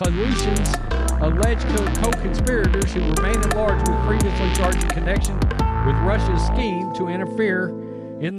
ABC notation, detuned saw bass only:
X:1
M:4/4
L:1/8
Q:1/4=173
K:Am
V:1 name="Detuned saw bass" clef=bass
A,,,2 G,,,3 B,,,3- | B,,,3 E,,,4 A,,, | A,,,2 G,,,3 B,,,3- | B,,,3 G,,,4- G,,, |
A,,,6 z2 | z8 |]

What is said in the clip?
alleged co conspirators who remain at large was previously charged in connection with Russia's scheme to interfere in